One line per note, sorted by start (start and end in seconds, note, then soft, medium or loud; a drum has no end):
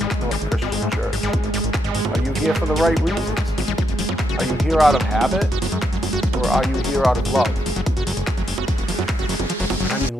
0.00 0.07 G#1 medium
0.00 10.09 G#3 medium
0.00 0.23 G#3 loud
0.00 10.09 G#4 medium
0.00 closed hi-hat medium
0.11 kick loud
0.11 clap loud
0.11 closed hi-hat loud
0.21 0.27 G#1 medium
0.21 0.28 A3 medium
0.21 closed hi-hat medium
0.21 high bongo soft
0.31 0.37 G#1 loud
0.31 0.36 G#3 loud
0.31 open hi-hat loud
0.42 0.47 G#1 medium
0.42 closed hi-hat medium
0.52 0.55 F#3 medium
0.52 kick loud
0.52 closed hi-hat medium
0.62 0.68 G#1 medium
0.62 0.84 G#3 loud
0.62 closed hi-hat medium
0.62 high bongo soft
0.72 0.78 G#1 loud
0.72 open hi-hat loud
0.82 0.88 G#2 loud
0.82 0.89 A3 medium
0.82 closed hi-hat soft
0.93 0.97 G#3 loud
0.93 kick loud
0.93 clap loud
0.93 closed hi-hat medium
0.93 high bongo medium
1.03 1.09 G#1 medium
1.03 closed hi-hat soft
1.13 1.19 G#1 loud
1.13 1.16 F#3 medium
1.13 open hi-hat loud
1.23 1.29 G#1 medium
1.23 1.45 G#3 loud
1.23 closed hi-hat medium
1.33 kick loud
1.33 closed hi-hat medium
1.33 high bongo soft
1.44 1.49 G#1 medium
1.44 1.51 A3 medium
1.44 closed hi-hat soft
1.54 1.60 G#1 loud
1.54 1.58 G#3 loud
1.54 open hi-hat loud
1.64 1.70 G#1 medium
1.64 closed hi-hat soft
1.74 1.77 F#3 medium
1.74 kick loud
1.74 clap loud
1.74 closed hi-hat medium
1.74 high bongo soft
1.84 1.90 G#1 medium
1.84 2.06 G#3 loud
1.84 closed hi-hat medium
1.95 2.00 G#1 loud
1.95 open hi-hat loud
2.05 2.11 G#1 medium
2.05 2.12 A3 medium
2.05 closed hi-hat medium
2.05 high bongo medium
2.15 2.20 G#3 loud
2.15 kick loud
2.15 closed hi-hat medium
2.25 2.31 G#1 medium
2.25 closed hi-hat medium
2.35 2.41 G#1 loud
2.35 2.38 F#3 medium
2.35 open hi-hat loud
2.46 2.51 G#2 medium
2.46 2.67 G#3 loud
2.46 closed hi-hat medium
2.46 high bongo soft
2.56 kick loud
2.56 clap loud
2.56 closed hi-hat medium
2.66 2.72 G#1 medium
2.66 2.73 A3 medium
2.66 closed hi-hat soft
2.76 2.82 G#1 loud
2.76 2.81 G#3 loud
2.76 open hi-hat loud
2.86 2.92 G#1 medium
2.86 closed hi-hat soft
2.86 high bongo soft
2.97 2.99 F#3 medium
2.97 kick loud
2.97 closed hi-hat medium
3.07 3.13 G#1 medium
3.07 3.29 G#3 loud
3.07 closed hi-hat soft
3.17 3.23 G#1 loud
3.17 open hi-hat loud
3.17 high bongo medium
3.27 3.33 G#1 medium
3.27 3.34 A3 medium
3.27 closed hi-hat soft
3.37 3.42 G#3 loud
3.37 kick loud
3.37 clap loud
3.37 closed hi-hat medium
3.48 3.54 G#1 medium
3.48 closed hi-hat soft
3.58 3.64 G#1 loud
3.58 3.61 F#3 medium
3.58 open hi-hat loud
3.58 high bongo soft
3.68 3.74 A1 medium
3.68 3.73 G#3 loud
3.68 closed hi-hat soft
3.78 3.83 F#3 loud
3.78 kick loud
3.78 closed hi-hat medium
3.78 high bongo soft
3.88 3.94 F#1 medium
3.88 closed hi-hat medium
3.99 4.05 F#1 loud
3.99 4.01 F3 medium
3.99 open hi-hat loud
4.09 4.15 F#2 loud
4.09 4.14 F#3 loud
4.09 high bongo medium
4.19 kick loud
4.19 clap loud
4.19 closed hi-hat medium
4.29 4.35 F#1 medium
4.29 4.36 F#4 medium
4.29 closed hi-hat soft
4.39 4.45 F#1 loud
4.39 4.44 F#3 loud
4.39 open hi-hat loud
4.50 4.56 F#1 medium
4.50 closed hi-hat soft
4.50 high bongo soft
4.60 4.63 F3 medium
4.60 kick loud
4.60 closed hi-hat medium
4.70 4.76 F#1 medium
4.70 4.75 F#3 loud
4.70 closed hi-hat soft
4.80 4.86 F#1 loud
4.80 open hi-hat loud
4.90 4.96 F#1 medium
4.90 4.98 F#4 medium
4.90 closed hi-hat soft
4.90 high bongo soft
5.01 5.05 F#3 loud
5.01 kick loud
5.01 clap loud
5.01 closed hi-hat medium
5.11 5.17 F#1 medium
5.11 closed hi-hat medium
5.21 5.27 F#1 loud
5.21 5.24 F3 medium
5.21 open hi-hat loud
5.21 high bongo medium
5.31 5.37 F#1 medium
5.31 5.36 F#3 loud
5.31 closed hi-hat medium
5.42 kick loud
5.42 closed hi-hat medium
5.52 5.58 F#1 medium
5.52 5.59 F#4 medium
5.52 closed hi-hat medium
5.62 5.68 F#1 loud
5.62 5.67 F#3 loud
5.62 open hi-hat loud
5.62 high bongo soft
5.72 5.78 F#2 loud
5.72 closed hi-hat medium
5.82 5.85 F3 medium
5.82 kick loud
5.82 clap loud
5.82 closed hi-hat medium
5.93 5.98 F#1 medium
5.93 5.97 F#3 loud
5.93 closed hi-hat medium
6.03 6.09 F#1 loud
6.03 open hi-hat loud
6.03 high bongo soft
6.13 6.19 F#1 medium
6.13 6.20 F#4 medium
6.13 closed hi-hat medium
6.23 6.28 F#3 loud
6.23 kick loud
6.23 closed hi-hat medium
6.33 6.39 F#1 medium
6.33 closed hi-hat medium
6.33 high bongo medium
6.44 6.49 F#1 loud
6.44 6.46 F3 medium
6.44 open hi-hat loud
6.54 6.60 F#1 medium
6.54 6.58 F#3 loud
6.54 closed hi-hat medium
6.64 kick loud
6.64 clap loud
6.64 closed hi-hat medium
6.74 6.80 F#1 medium
6.74 6.81 F#4 medium
6.74 closed hi-hat medium
6.74 high bongo soft
6.84 6.90 F#1 loud
6.84 6.89 F#3 loud
6.84 open hi-hat loud
6.95 7.00 F#1 medium
6.95 closed hi-hat medium
7.05 7.08 F3 medium
7.05 kick loud
7.05 closed hi-hat loud
7.05 riser medium
7.15 7.21 F#1 medium
7.15 7.20 F#3 loud
7.15 closed hi-hat medium
7.15 high bongo soft
7.25 7.31 F#1 loud
7.25 open hi-hat loud
7.35 7.41 F#2 loud
7.35 7.42 F#4 medium
7.35 closed hi-hat medium
7.46 7.50 F#3 loud
7.46 kick loud
7.46 clap loud
7.46 closed hi-hat loud
7.46 high bongo medium
7.56 7.62 F#1 medium
7.56 closed hi-hat medium
7.66 7.72 F#1 loud
7.66 7.69 F3 medium
7.66 open hi-hat loud
7.76 7.82 F#1 medium
7.76 7.81 F#3 loud
7.76 closed hi-hat medium
7.86 kick loud
7.86 closed hi-hat medium
7.86 high bongo soft
7.97 8.02 F#1 medium
7.97 8.04 F#4 medium
7.97 closed hi-hat medium
8.07 8.13 F#1 loud
8.07 8.12 F#3 loud
8.07 open hi-hat loud
8.17 8.23 F#1 medium
8.17 closed hi-hat medium
8.27 8.30 F3 medium
8.27 kick loud
8.27 clap loud
8.27 closed hi-hat loud
8.27 high bongo soft
8.37 8.43 F#1 medium
8.37 8.42 F#3 loud
8.37 closed hi-hat medium
8.48 8.53 F#1 loud
8.48 open hi-hat loud
8.58 8.64 F#1 medium
8.58 8.65 F#4 medium
8.58 high bongo medium
8.68 8.73 F#3 loud
8.68 kick loud
8.68 closed hi-hat loud
8.78 8.84 F#1 medium
8.78 closed hi-hat medium
8.88 8.94 F#1 loud
8.88 8.91 F3 medium
8.88 open hi-hat loud
8.99 9.04 F#2 loud
8.99 9.03 F#3 loud
8.99 closed hi-hat medium
8.99 high bongo soft
9.09 kick loud
9.09 clap loud
9.09 closed hi-hat loud
9.19 9.25 F#1 medium
9.19 9.26 F#4 medium
9.19 closed hi-hat medium
9.29 9.35 F#1 loud
9.29 9.34 F#3 loud
9.29 open hi-hat loud
9.39 9.45 F#1 medium
9.39 closed hi-hat medium
9.39 high bongo soft
9.50 9.52 F3 medium
9.50 closed hi-hat loud
9.60 9.66 F#1 medium
9.60 9.65 F#3 loud
9.60 open hi-hat medium
9.70 9.76 F#1 loud
9.70 9.75 F#3 medium
9.70 open hi-hat loud
9.70 high bongo medium
9.80 9.86 F#1 medium
9.80 9.87 F#3 loud
9.80 closed hi-hat medium
9.90 9.98 G#3 medium
9.90 clap loud
9.90 closed hi-hat loud
10.01 10.07 F#1 medium
10.01 10.05 C#4 loud
10.01 closed hi-hat medium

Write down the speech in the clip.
North Christian Church? Are you here for the right reasons? Are you here out of habit, or are you here out of love? And I mean